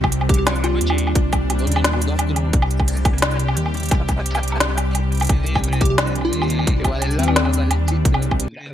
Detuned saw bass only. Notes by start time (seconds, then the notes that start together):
Already playing: C2
0.81 D#2
1.15 C2
1.67 D#2
2.19 D#2
2.53 C2
3.57 D#2
3.91 C2
4.43 C2
5.29 C2
6.33 D#2
6.67 C2
7.19 D#2
7.71 D#2
8.05 C2